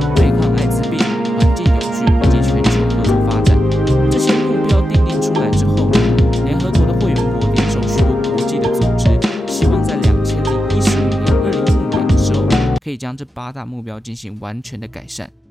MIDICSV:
0, 0, Header, 1, 6, 480
1, 0, Start_track
1, 0, Tempo, 821918
1, 103, Time_signature, 4, 2, 24, 8
1, 7465, End_track
2, 0, Start_track
2, 0, Title_t, "Analog synth pad"
2, 0, Program_c, 0, 89
2, 0, Note_on_c, 0, 50, 79
2, 0, Note_on_c, 0, 57, 71
2, 0, Note_on_c, 0, 59, 70
2, 0, Note_on_c, 0, 66, 72
2, 0, Note_on_c, 0, 71, 85
2, 98, Note_off_c, 0, 57, 0
2, 98, Note_off_c, 0, 59, 0
2, 98, Note_off_c, 0, 66, 0
2, 98, Note_off_c, 0, 71, 0
2, 99, Note_off_c, 0, 50, 0
2, 101, Note_on_c, 0, 65, 75
2, 102, Note_on_c, 0, 56, 77
2, 102, Note_on_c, 0, 70, 91
2, 103, Note_on_c, 0, 46, 85
2, 103, Note_on_c, 0, 58, 76
2, 1765, Note_off_c, 0, 65, 0
2, 1766, Note_off_c, 0, 46, 0
2, 1766, Note_off_c, 0, 58, 0
2, 1766, Note_off_c, 0, 70, 0
2, 1783, Note_on_c, 0, 60, 70
2, 1784, Note_on_c, 0, 67, 76
2, 1784, Note_on_c, 0, 72, 88
2, 1785, Note_on_c, 0, 51, 83
2, 3446, Note_off_c, 0, 60, 0
2, 3447, Note_off_c, 0, 51, 0
2, 3447, Note_off_c, 0, 67, 0
2, 3447, Note_off_c, 0, 72, 0
2, 3462, Note_on_c, 0, 49, 81
2, 3463, Note_on_c, 0, 58, 73
2, 3463, Note_on_c, 0, 65, 70
2, 3463, Note_on_c, 0, 70, 79
2, 3919, Note_off_c, 0, 56, 0
2, 3934, Note_off_c, 0, 65, 0
2, 3935, Note_off_c, 0, 58, 0
2, 3935, Note_off_c, 0, 70, 0
2, 3938, Note_off_c, 0, 49, 0
2, 3941, Note_on_c, 0, 56, 73
2, 3941, Note_on_c, 0, 65, 70
2, 3942, Note_on_c, 0, 58, 81
2, 3942, Note_on_c, 0, 70, 95
2, 5605, Note_off_c, 0, 56, 0
2, 5605, Note_off_c, 0, 65, 0
2, 5606, Note_off_c, 0, 58, 0
2, 5606, Note_off_c, 0, 70, 0
2, 5624, Note_on_c, 0, 75, 88
2, 5625, Note_on_c, 0, 56, 68
2, 5625, Note_on_c, 0, 67, 71
2, 5626, Note_on_c, 0, 60, 79
2, 7287, Note_off_c, 0, 56, 0
2, 7287, Note_off_c, 0, 75, 0
2, 7288, Note_off_c, 0, 60, 0
2, 7288, Note_off_c, 0, 67, 0
2, 7304, Note_on_c, 0, 69, 71
2, 7305, Note_on_c, 0, 66, 70
2, 7305, Note_on_c, 0, 71, 84
2, 7306, Note_on_c, 0, 59, 76
2, 7465, Note_off_c, 0, 59, 0
2, 7465, Note_off_c, 0, 66, 0
2, 7465, Note_off_c, 0, 69, 0
2, 7465, Note_off_c, 0, 71, 0
2, 7465, End_track
3, 0, Start_track
3, 0, Title_t, "Upright piano"
3, 0, Program_c, 1, 0
3, 0, Control_c, 1, 64, 127
3, 0, Note_on_c, 1, 50, 89
3, 0, Note_on_c, 1, 57, 82
3, 0, Note_on_c, 1, 59, 77
3, 0, Note_on_c, 1, 60, 52
3, 0, Note_on_c, 1, 61, 79
3, 0, Note_on_c, 1, 66, 95
3, 0, Note_on_c, 1, 68, 59
3, 90, Note_on_c, 1, 49, 87
3, 96, Note_on_c, 1, 56, 79
3, 105, Note_on_c, 1, 58, 82
3, 111, Control_c, 1, 64, 0
3, 112, Note_off_c, 1, 59, 0
3, 113, Note_off_c, 1, 60, 0
3, 113, Note_on_c, 1, 60, 80
3, 114, Note_off_c, 1, 57, 0
3, 114, Note_off_c, 1, 66, 0
3, 116, Note_off_c, 1, 50, 0
3, 116, Note_off_c, 1, 61, 0
3, 117, Note_off_c, 1, 68, 0
3, 122, Note_on_c, 1, 65, 101
3, 206, Control_c, 1, 64, 127
3, 761, Note_off_c, 1, 49, 0
3, 764, Note_off_c, 1, 56, 0
3, 769, Note_off_c, 1, 58, 0
3, 773, Note_off_c, 1, 60, 0
3, 777, Note_off_c, 1, 65, 0
3, 1291, Note_on_c, 1, 61, 92
3, 1298, Note_on_c, 1, 56, 84
3, 1307, Note_on_c, 1, 58, 79
3, 1315, Note_on_c, 1, 60, 82
3, 1323, Note_on_c, 1, 65, 104
3, 1769, Note_off_c, 1, 56, 0
3, 1770, Note_on_c, 1, 51, 79
3, 1777, Note_off_c, 1, 61, 0
3, 1777, Note_on_c, 1, 56, 79
3, 1778, Note_off_c, 1, 58, 0
3, 1787, Note_on_c, 1, 58, 85
3, 1789, Note_off_c, 1, 60, 0
3, 1790, Control_c, 1, 64, 0
3, 1793, Note_off_c, 1, 65, 0
3, 1795, Note_on_c, 1, 59, 63
3, 1802, Note_on_c, 1, 67, 99
3, 1833, Note_on_c, 1, 60, 80
3, 1836, Note_off_c, 1, 59, 0
3, 1889, Control_c, 1, 64, 127
3, 2556, Note_off_c, 1, 51, 0
3, 2559, Note_off_c, 1, 56, 0
3, 2564, Note_off_c, 1, 58, 0
3, 2571, Note_off_c, 1, 67, 0
3, 2587, Note_off_c, 1, 60, 0
3, 2988, Note_on_c, 1, 65, 64
3, 2992, Note_on_c, 1, 56, 55
3, 3126, Note_off_c, 1, 65, 0
3, 3128, Note_off_c, 1, 56, 0
3, 3133, Note_on_c, 1, 67, 74
3, 3136, Note_on_c, 1, 58, 57
3, 3360, Note_off_c, 1, 67, 0
3, 3361, Note_off_c, 1, 58, 0
3, 3375, Note_on_c, 1, 68, 62
3, 3378, Note_on_c, 1, 60, 55
3, 3451, Note_on_c, 1, 49, 85
3, 3459, Note_on_c, 1, 56, 82
3, 3466, Note_on_c, 1, 58, 79
3, 3467, Note_off_c, 1, 60, 0
3, 3471, Control_c, 1, 64, 0
3, 3475, Note_on_c, 1, 60, 80
3, 3484, Note_on_c, 1, 65, 92
3, 3558, Control_c, 1, 64, 127
3, 3601, Note_off_c, 1, 68, 0
3, 3863, Note_off_c, 1, 49, 0
3, 3867, Note_off_c, 1, 56, 0
3, 3871, Note_off_c, 1, 58, 0
3, 3875, Note_off_c, 1, 60, 0
3, 3879, Note_off_c, 1, 65, 0
3, 3929, Note_on_c, 1, 49, 82
3, 3937, Note_on_c, 1, 56, 78
3, 3943, Note_on_c, 1, 58, 74
3, 3950, Control_c, 1, 64, 0
3, 3953, Note_on_c, 1, 60, 80
3, 3960, Note_on_c, 1, 65, 91
3, 4049, Control_c, 1, 64, 127
3, 4424, Note_off_c, 1, 49, 0
3, 4428, Note_off_c, 1, 56, 0
3, 4431, Note_off_c, 1, 58, 0
3, 4436, Note_off_c, 1, 60, 0
3, 4439, Note_off_c, 1, 65, 0
3, 4647, Note_on_c, 1, 49, 82
3, 4656, Note_on_c, 1, 56, 75
3, 4665, Note_on_c, 1, 58, 81
3, 4673, Note_on_c, 1, 60, 78
3, 4680, Note_on_c, 1, 67, 88
3, 4899, Note_off_c, 1, 49, 0
3, 4904, Note_off_c, 1, 56, 0
3, 4908, Note_off_c, 1, 58, 0
3, 4908, Note_off_c, 1, 60, 0
3, 4912, Note_off_c, 1, 67, 0
3, 5146, Note_on_c, 1, 75, 68
3, 5150, Note_on_c, 1, 67, 55
3, 5285, Note_off_c, 1, 75, 0
3, 5287, Note_off_c, 1, 67, 0
3, 5292, Note_on_c, 1, 73, 64
3, 5296, Note_on_c, 1, 65, 56
3, 5520, Note_off_c, 1, 73, 0
3, 5521, Note_off_c, 1, 65, 0
3, 5534, Note_on_c, 1, 70, 59
3, 5536, Note_on_c, 1, 61, 57
3, 5608, Note_on_c, 1, 51, 80
3, 5617, Note_on_c, 1, 56, 77
3, 5625, Note_on_c, 1, 58, 81
3, 5631, Control_c, 1, 64, 0
3, 5634, Note_on_c, 1, 60, 76
3, 5642, Note_on_c, 1, 66, 69
3, 5679, Note_off_c, 1, 66, 0
3, 5679, Note_on_c, 1, 67, 93
3, 5720, Control_c, 1, 64, 127
3, 5760, Note_off_c, 1, 70, 0
3, 5761, Note_off_c, 1, 61, 0
3, 6395, Note_off_c, 1, 51, 0
3, 6399, Note_off_c, 1, 56, 0
3, 6403, Note_off_c, 1, 58, 0
3, 6407, Note_off_c, 1, 60, 0
3, 6430, Note_off_c, 1, 67, 0
3, 6571, Note_on_c, 1, 51, 85
3, 6580, Note_on_c, 1, 56, 77
3, 6588, Note_on_c, 1, 58, 77
3, 6595, Note_on_c, 1, 60, 76
3, 6605, Note_on_c, 1, 70, 96
3, 6821, Note_off_c, 1, 51, 0
3, 6826, Note_off_c, 1, 56, 0
3, 6830, Note_off_c, 1, 58, 0
3, 6833, Note_off_c, 1, 60, 0
3, 6838, Note_off_c, 1, 70, 0
3, 6955, Note_on_c, 1, 51, 89
3, 6963, Note_on_c, 1, 56, 77
3, 6971, Note_on_c, 1, 58, 82
3, 6979, Note_on_c, 1, 60, 74
3, 6987, Note_on_c, 1, 67, 90
3, 7288, Note_on_c, 1, 50, 89
3, 7295, Note_off_c, 1, 51, 0
3, 7295, Note_on_c, 1, 57, 79
3, 7299, Note_off_c, 1, 56, 0
3, 7303, Note_off_c, 1, 58, 0
3, 7303, Note_on_c, 1, 59, 74
3, 7307, Note_off_c, 1, 60, 0
3, 7310, Control_c, 1, 64, 0
3, 7311, Note_off_c, 1, 67, 0
3, 7311, Note_on_c, 1, 61, 77
3, 7320, Note_on_c, 1, 66, 97
3, 7406, Control_c, 1, 64, 127
3, 7465, Note_off_c, 1, 50, 0
3, 7465, Note_off_c, 1, 57, 0
3, 7465, Note_off_c, 1, 59, 0
3, 7465, Note_off_c, 1, 61, 0
3, 7465, Note_off_c, 1, 66, 0
3, 7465, End_track
4, 0, Start_track
4, 0, Title_t, "Fingered electric bass"
4, 0, Program_c, 2, 33
4, 0, Note_on_c, 2, 35, 103
4, 79, Note_off_c, 2, 35, 0
4, 103, Note_on_c, 2, 34, 113
4, 467, Note_off_c, 2, 34, 0
4, 1306, Note_on_c, 2, 36, 92
4, 1521, Note_off_c, 2, 36, 0
4, 1546, Note_on_c, 2, 34, 80
4, 1761, Note_off_c, 2, 34, 0
4, 1786, Note_on_c, 2, 32, 97
4, 2001, Note_off_c, 2, 32, 0
4, 2025, Note_on_c, 2, 32, 101
4, 2241, Note_off_c, 2, 32, 0
4, 2268, Note_on_c, 2, 36, 95
4, 2399, Note_off_c, 2, 36, 0
4, 3225, Note_on_c, 2, 31, 99
4, 3441, Note_off_c, 2, 31, 0
4, 3465, Note_on_c, 2, 34, 102
4, 3921, Note_off_c, 2, 34, 0
4, 3944, Note_on_c, 2, 34, 96
4, 4308, Note_off_c, 2, 34, 0
4, 4333, Note_on_c, 2, 32, 86
4, 4788, Note_off_c, 2, 32, 0
4, 5145, Note_on_c, 2, 34, 84
4, 5361, Note_off_c, 2, 34, 0
4, 5619, Note_on_c, 2, 32, 91
4, 5754, Note_off_c, 2, 32, 0
4, 5863, Note_on_c, 2, 32, 103
4, 6227, Note_off_c, 2, 32, 0
4, 6251, Note_on_c, 2, 31, 83
4, 6708, Note_off_c, 2, 31, 0
4, 7064, Note_on_c, 2, 31, 92
4, 7280, Note_off_c, 2, 31, 0
4, 7303, Note_on_c, 2, 35, 95
4, 7465, Note_off_c, 2, 35, 0
4, 7465, End_track
5, 0, Start_track
5, 0, Title_t, "Muted fingered electric bass strokes"
5, 1212, Note_on_c, 9, 29, 48
5, 1270, Note_off_c, 9, 29, 0
5, 5052, Note_on_c, 9, 29, 46
5, 5111, Note_off_c, 9, 29, 0
5, 6972, Note_on_c, 9, 29, 48
5, 7030, Note_off_c, 9, 29, 0
5, 7465, End_track
6, 0, Start_track
6, 0, Title_t, "Drums"
6, 9, Note_on_c, 9, 42, 47
6, 67, Note_off_c, 9, 42, 0
6, 97, Note_on_c, 9, 82, 75
6, 98, Note_on_c, 9, 42, 85
6, 102, Note_on_c, 9, 36, 107
6, 155, Note_off_c, 9, 82, 0
6, 157, Note_off_c, 9, 42, 0
6, 160, Note_off_c, 9, 36, 0
6, 248, Note_on_c, 9, 42, 36
6, 307, Note_off_c, 9, 42, 0
6, 338, Note_on_c, 9, 42, 63
6, 357, Note_on_c, 9, 82, 51
6, 396, Note_off_c, 9, 42, 0
6, 416, Note_off_c, 9, 82, 0
6, 487, Note_on_c, 9, 42, 49
6, 546, Note_off_c, 9, 42, 0
6, 576, Note_on_c, 9, 42, 94
6, 587, Note_on_c, 9, 38, 114
6, 591, Note_on_c, 9, 82, 65
6, 635, Note_off_c, 9, 42, 0
6, 645, Note_off_c, 9, 38, 0
6, 650, Note_off_c, 9, 82, 0
6, 730, Note_on_c, 9, 42, 34
6, 789, Note_off_c, 9, 42, 0
6, 819, Note_on_c, 9, 82, 53
6, 821, Note_on_c, 9, 42, 73
6, 829, Note_on_c, 9, 36, 94
6, 878, Note_off_c, 9, 82, 0
6, 879, Note_off_c, 9, 42, 0
6, 888, Note_off_c, 9, 36, 0
6, 968, Note_on_c, 9, 36, 89
6, 974, Note_on_c, 9, 42, 47
6, 1027, Note_off_c, 9, 36, 0
6, 1033, Note_off_c, 9, 42, 0
6, 1057, Note_on_c, 9, 42, 85
6, 1068, Note_on_c, 9, 82, 74
6, 1116, Note_off_c, 9, 42, 0
6, 1126, Note_off_c, 9, 82, 0
6, 1207, Note_on_c, 9, 76, 70
6, 1211, Note_on_c, 9, 36, 91
6, 1266, Note_off_c, 9, 76, 0
6, 1269, Note_off_c, 9, 36, 0
6, 1305, Note_on_c, 9, 36, 85
6, 1306, Note_on_c, 9, 82, 48
6, 1309, Note_on_c, 9, 42, 58
6, 1364, Note_off_c, 9, 36, 0
6, 1365, Note_off_c, 9, 82, 0
6, 1367, Note_off_c, 9, 42, 0
6, 1449, Note_on_c, 9, 42, 46
6, 1507, Note_off_c, 9, 42, 0
6, 1543, Note_on_c, 9, 42, 82
6, 1549, Note_on_c, 9, 82, 68
6, 1554, Note_on_c, 9, 38, 118
6, 1602, Note_off_c, 9, 42, 0
6, 1607, Note_off_c, 9, 82, 0
6, 1612, Note_off_c, 9, 38, 0
6, 1695, Note_on_c, 9, 42, 33
6, 1754, Note_off_c, 9, 42, 0
6, 1778, Note_on_c, 9, 42, 64
6, 1789, Note_on_c, 9, 82, 53
6, 1836, Note_off_c, 9, 42, 0
6, 1847, Note_off_c, 9, 82, 0
6, 1933, Note_on_c, 9, 42, 46
6, 1991, Note_off_c, 9, 42, 0
6, 2014, Note_on_c, 9, 82, 72
6, 2022, Note_on_c, 9, 42, 91
6, 2024, Note_on_c, 9, 36, 116
6, 2072, Note_off_c, 9, 82, 0
6, 2081, Note_off_c, 9, 42, 0
6, 2082, Note_off_c, 9, 36, 0
6, 2169, Note_on_c, 9, 42, 37
6, 2228, Note_off_c, 9, 42, 0
6, 2260, Note_on_c, 9, 42, 63
6, 2275, Note_on_c, 9, 82, 49
6, 2319, Note_off_c, 9, 42, 0
6, 2334, Note_off_c, 9, 82, 0
6, 2408, Note_on_c, 9, 42, 52
6, 2467, Note_off_c, 9, 42, 0
6, 2495, Note_on_c, 9, 42, 97
6, 2506, Note_on_c, 9, 38, 117
6, 2508, Note_on_c, 9, 82, 64
6, 2554, Note_off_c, 9, 42, 0
6, 2564, Note_off_c, 9, 38, 0
6, 2566, Note_off_c, 9, 82, 0
6, 2739, Note_on_c, 9, 82, 52
6, 2740, Note_on_c, 9, 42, 76
6, 2749, Note_on_c, 9, 36, 89
6, 2797, Note_off_c, 9, 82, 0
6, 2798, Note_off_c, 9, 42, 0
6, 2807, Note_off_c, 9, 36, 0
6, 2887, Note_on_c, 9, 36, 85
6, 2893, Note_on_c, 9, 42, 43
6, 2946, Note_off_c, 9, 36, 0
6, 2951, Note_off_c, 9, 42, 0
6, 2975, Note_on_c, 9, 42, 91
6, 2988, Note_on_c, 9, 82, 76
6, 3034, Note_off_c, 9, 42, 0
6, 3047, Note_off_c, 9, 82, 0
6, 3124, Note_on_c, 9, 42, 33
6, 3129, Note_on_c, 9, 76, 65
6, 3183, Note_off_c, 9, 42, 0
6, 3188, Note_off_c, 9, 76, 0
6, 3229, Note_on_c, 9, 42, 54
6, 3230, Note_on_c, 9, 82, 45
6, 3288, Note_off_c, 9, 42, 0
6, 3289, Note_off_c, 9, 82, 0
6, 3371, Note_on_c, 9, 42, 46
6, 3430, Note_off_c, 9, 42, 0
6, 3466, Note_on_c, 9, 42, 76
6, 3469, Note_on_c, 9, 82, 66
6, 3477, Note_on_c, 9, 38, 112
6, 3524, Note_off_c, 9, 42, 0
6, 3528, Note_off_c, 9, 82, 0
6, 3535, Note_off_c, 9, 38, 0
6, 3613, Note_on_c, 9, 36, 85
6, 3615, Note_on_c, 9, 42, 32
6, 3671, Note_off_c, 9, 36, 0
6, 3674, Note_off_c, 9, 42, 0
6, 3698, Note_on_c, 9, 42, 69
6, 3712, Note_on_c, 9, 82, 48
6, 3757, Note_off_c, 9, 42, 0
6, 3770, Note_off_c, 9, 82, 0
6, 3855, Note_on_c, 9, 42, 49
6, 3913, Note_off_c, 9, 42, 0
6, 3935, Note_on_c, 9, 82, 72
6, 3943, Note_on_c, 9, 36, 107
6, 3943, Note_on_c, 9, 42, 80
6, 3993, Note_off_c, 9, 82, 0
6, 4002, Note_off_c, 9, 36, 0
6, 4002, Note_off_c, 9, 42, 0
6, 4092, Note_on_c, 9, 42, 36
6, 4150, Note_off_c, 9, 42, 0
6, 4182, Note_on_c, 9, 42, 57
6, 4193, Note_on_c, 9, 76, 64
6, 4193, Note_on_c, 9, 82, 50
6, 4241, Note_off_c, 9, 42, 0
6, 4251, Note_off_c, 9, 76, 0
6, 4251, Note_off_c, 9, 82, 0
6, 4331, Note_on_c, 9, 42, 48
6, 4389, Note_off_c, 9, 42, 0
6, 4418, Note_on_c, 9, 42, 88
6, 4427, Note_on_c, 9, 82, 65
6, 4429, Note_on_c, 9, 38, 116
6, 4477, Note_off_c, 9, 42, 0
6, 4485, Note_off_c, 9, 82, 0
6, 4487, Note_off_c, 9, 38, 0
6, 4572, Note_on_c, 9, 42, 32
6, 4630, Note_off_c, 9, 42, 0
6, 4658, Note_on_c, 9, 82, 47
6, 4660, Note_on_c, 9, 42, 70
6, 4669, Note_on_c, 9, 36, 91
6, 4716, Note_off_c, 9, 82, 0
6, 4718, Note_off_c, 9, 42, 0
6, 4727, Note_off_c, 9, 36, 0
6, 4813, Note_on_c, 9, 42, 42
6, 4872, Note_off_c, 9, 42, 0
6, 4895, Note_on_c, 9, 42, 85
6, 4907, Note_on_c, 9, 82, 78
6, 4954, Note_off_c, 9, 42, 0
6, 4965, Note_off_c, 9, 82, 0
6, 5043, Note_on_c, 9, 42, 33
6, 5048, Note_on_c, 9, 76, 63
6, 5102, Note_off_c, 9, 42, 0
6, 5107, Note_off_c, 9, 76, 0
6, 5148, Note_on_c, 9, 42, 52
6, 5149, Note_on_c, 9, 82, 47
6, 5206, Note_off_c, 9, 42, 0
6, 5207, Note_off_c, 9, 82, 0
6, 5288, Note_on_c, 9, 36, 86
6, 5289, Note_on_c, 9, 42, 44
6, 5347, Note_off_c, 9, 36, 0
6, 5348, Note_off_c, 9, 42, 0
6, 5384, Note_on_c, 9, 42, 79
6, 5386, Note_on_c, 9, 82, 66
6, 5395, Note_on_c, 9, 38, 118
6, 5443, Note_off_c, 9, 42, 0
6, 5445, Note_off_c, 9, 82, 0
6, 5454, Note_off_c, 9, 38, 0
6, 5535, Note_on_c, 9, 42, 32
6, 5593, Note_off_c, 9, 42, 0
6, 5617, Note_on_c, 9, 42, 62
6, 5618, Note_on_c, 9, 36, 81
6, 5627, Note_on_c, 9, 82, 49
6, 5676, Note_off_c, 9, 42, 0
6, 5677, Note_off_c, 9, 36, 0
6, 5685, Note_off_c, 9, 82, 0
6, 5774, Note_on_c, 9, 42, 50
6, 5833, Note_off_c, 9, 42, 0
6, 5855, Note_on_c, 9, 82, 71
6, 5863, Note_on_c, 9, 36, 108
6, 5863, Note_on_c, 9, 42, 84
6, 5913, Note_off_c, 9, 82, 0
6, 5921, Note_off_c, 9, 36, 0
6, 5921, Note_off_c, 9, 42, 0
6, 6012, Note_on_c, 9, 42, 36
6, 6070, Note_off_c, 9, 42, 0
6, 6103, Note_on_c, 9, 42, 58
6, 6114, Note_on_c, 9, 76, 67
6, 6114, Note_on_c, 9, 82, 46
6, 6161, Note_off_c, 9, 42, 0
6, 6172, Note_off_c, 9, 76, 0
6, 6172, Note_off_c, 9, 82, 0
6, 6250, Note_on_c, 9, 42, 50
6, 6308, Note_off_c, 9, 42, 0
6, 6337, Note_on_c, 9, 42, 89
6, 6347, Note_on_c, 9, 82, 66
6, 6348, Note_on_c, 9, 38, 115
6, 6395, Note_off_c, 9, 42, 0
6, 6406, Note_off_c, 9, 38, 0
6, 6406, Note_off_c, 9, 82, 0
6, 6492, Note_on_c, 9, 42, 33
6, 6550, Note_off_c, 9, 42, 0
6, 6579, Note_on_c, 9, 42, 71
6, 6579, Note_on_c, 9, 82, 48
6, 6588, Note_on_c, 9, 36, 86
6, 6637, Note_off_c, 9, 42, 0
6, 6637, Note_off_c, 9, 82, 0
6, 6646, Note_off_c, 9, 36, 0
6, 6731, Note_on_c, 9, 42, 42
6, 6790, Note_off_c, 9, 42, 0
6, 6813, Note_on_c, 9, 42, 82
6, 6822, Note_on_c, 9, 36, 82
6, 6828, Note_on_c, 9, 82, 75
6, 6871, Note_off_c, 9, 42, 0
6, 6881, Note_off_c, 9, 36, 0
6, 6886, Note_off_c, 9, 82, 0
6, 6960, Note_on_c, 9, 42, 33
6, 6969, Note_on_c, 9, 76, 65
6, 7019, Note_off_c, 9, 42, 0
6, 7028, Note_off_c, 9, 76, 0
6, 7062, Note_on_c, 9, 36, 79
6, 7065, Note_on_c, 9, 42, 54
6, 7071, Note_on_c, 9, 82, 49
6, 7121, Note_off_c, 9, 36, 0
6, 7124, Note_off_c, 9, 42, 0
6, 7129, Note_off_c, 9, 82, 0
6, 7207, Note_on_c, 9, 42, 46
6, 7265, Note_off_c, 9, 42, 0
6, 7302, Note_on_c, 9, 42, 80
6, 7309, Note_on_c, 9, 82, 64
6, 7313, Note_on_c, 9, 38, 119
6, 7361, Note_off_c, 9, 42, 0
6, 7367, Note_off_c, 9, 82, 0
6, 7372, Note_off_c, 9, 38, 0
6, 7465, End_track
0, 0, End_of_file